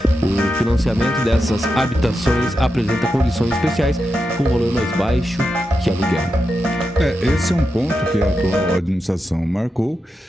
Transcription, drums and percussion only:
0.07 bombo low, cowbell, long guiro
0.23 bombo rim
0.38 bombo rim, high conga, short guiro
0.54 short guiro
0.69 bombo low, cowbell, long guiro
0.85 high conga
1.00 bombo rim, high conga, low timbale, short guiro
1.17 short guiro
1.32 bombo low, cowbell, high conga, high timbale, long guiro
1.43 high conga
1.48 high timbale
1.63 bombo rim, high conga, high timbale, short guiro
1.74 low conga
1.79 low timbale, short guiro
1.85 low conga
1.94 bombo low, cowbell, low conga, low timbale, long guiro
2.06 low conga
2.10 low timbale
2.16 low conga
2.26 bombo low, bombo rim, low conga, low timbale, short guiro
2.37 low conga
2.41 low timbale, short guiro
2.47 low conga
2.57 bombo low, bombo rim, cowbell, high conga, long guiro
2.89 bombo rim, high conga, short guiro
3.05 bombo rim, short guiro
3.20 bombo low, bombo rim, cowbell, high conga, long guiro
3.36 high conga
3.51 bombo rim, high conga, short guiro
3.67 bombo rim, high conga, short guiro
3.82 bombo low, bombo rim, cowbell, high conga, long guiro
4.14 bombo rim, high conga, short guiro
4.30 bombo rim, low conga, short guiro
4.45 bombo low, bombo rim, cowbell, high conga, long guiro
4.61 high conga
4.77 bombo rim, high conga, low conga, low timbale, short guiro
4.92 bombo rim, short guiro
5.08 bombo low, bombo rim, cowbell, high conga, long guiro
5.39 bombo rim, high conga, short guiro
5.55 bombo rim, short guiro
5.71 bombo low, bombo rim, cowbell, high conga, long guiro
5.87 high conga
6.02 bombo rim, high conga, short guiro
6.17 bombo rim, short guiro
6.33 bombo low, bombo rim, cowbell, high conga, long guiro
6.65 bombo rim, high conga, short guiro
6.80 bombo rim, low conga, short guiro
6.96 bombo low, bombo rim, cowbell, high conga, long guiro
7.27 bombo low, bombo rim, high conga, low conga, low timbale, short guiro
7.43 bombo rim, high conga, short guiro
7.58 bombo low, bombo rim, cowbell, high conga, long guiro
7.90 bombo rim, high conga, short guiro
8.06 bombo rim, short guiro
8.21 bombo low, bombo rim, cowbell, high conga, long guiro
8.37 high conga
8.53 bombo rim, high conga, low timbale, short guiro
8.69 bombo rim, high conga, short guiro

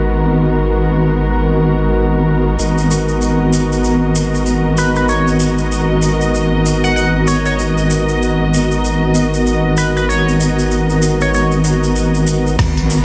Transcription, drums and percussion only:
2.59 maracas
2.78 maracas
2.91 maracas
3.08 maracas
3.21 maracas
3.53 maracas
3.72 maracas
3.84 maracas
4.15 maracas
4.34 maracas
4.46 maracas
4.77 maracas
4.95 maracas
5.09 maracas
5.27 maracas
5.40 maracas
5.58 maracas
5.72 maracas
6.02 maracas
6.21 maracas
6.34 maracas
6.66 maracas
6.84 maracas
6.97 maracas
7.27 maracas
7.46 maracas
7.59 maracas
7.78 maracas
7.90 maracas
8.08 maracas
8.22 maracas
8.54 maracas
8.71 maracas
8.84 maracas
9.15 maracas
9.34 maracas
9.46 maracas
9.77 maracas
9.97 maracas
10.10 maracas
10.29 maracas
10.40 maracas
10.59 maracas
10.71 maracas
10.90 maracas
11.02 maracas
11.21 maracas
11.34 maracas
11.51 maracas
11.64 maracas
11.83 maracas
11.96 maracas
12.14 maracas
12.27 maracas
12.46 maracas
12.59 kick, cross-stick, closed hi-hat, crash, maracas
12.77 closed hi-hat
12.90 maracas

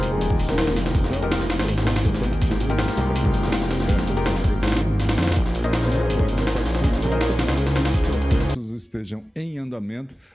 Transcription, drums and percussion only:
0.03 open hi-hat
0.21 open hi-hat
0.30 kick
0.39 open hi-hat
0.49 snare
0.58 snare, open hi-hat
0.67 snare
0.76 snare, open hi-hat
0.86 snare
0.95 kick, open hi-hat
1.04 snare
1.13 open hi-hat
1.22 closed hi-hat
1.31 snare, open hi-hat
1.41 snare
1.50 snare, open hi-hat
1.59 snare, open hi-hat
1.68 open hi-hat
1.78 snare
1.87 snare, open hi-hat
1.96 snare, open hi-hat
2.05 kick, open hi-hat
2.14 snare
2.23 open hi-hat
2.33 closed hi-hat
2.42 kick, open hi-hat
2.51 snare
2.60 open hi-hat
2.70 closed hi-hat
2.78 snare, open hi-hat
2.88 snare
2.97 open hi-hat
3.16 open hi-hat
3.25 kick
3.34 open hi-hat
3.43 snare
3.52 snare, open hi-hat
3.62 snare
3.71 snare, open hi-hat
3.80 snare
3.89 kick, open hi-hat
3.99 snare
4.07 open hi-hat
4.17 closed hi-hat
4.26 snare, open hi-hat
4.35 snare
4.44 kick, open hi-hat
4.63 snare, open hi-hat
4.67 snare, open hi-hat
4.72 snare, open hi-hat
4.76 snare, open hi-hat
5.00 snare, open hi-hat
5.09 snare, open hi-hat
5.18 snare, open hi-hat
5.22 snare, open hi-hat
5.27 snare, open hi-hat
5.32 snare, open hi-hat
5.36 kick, open hi-hat
5.46 snare
5.55 open hi-hat
5.64 closed hi-hat
5.73 snare, open hi-hat
5.83 snare
5.92 open hi-hat
6.10 open hi-hat
6.19 kick
6.28 open hi-hat
6.38 snare
6.47 snare, open hi-hat
6.56 snare
6.66 snare, open hi-hat
6.75 snare
6.84 kick, open hi-hat
6.93 snare
7.02 open hi-hat
7.12 closed hi-hat
7.21 snare, open hi-hat
7.30 snare
7.39 snare, open hi-hat
7.48 snare, open hi-hat
7.57 open hi-hat
7.67 snare
7.76 snare, open hi-hat
7.85 snare, open hi-hat
7.94 kick, open hi-hat
8.04 snare
8.12 open hi-hat
8.22 closed hi-hat
8.31 kick, open hi-hat
8.40 snare
8.50 open hi-hat

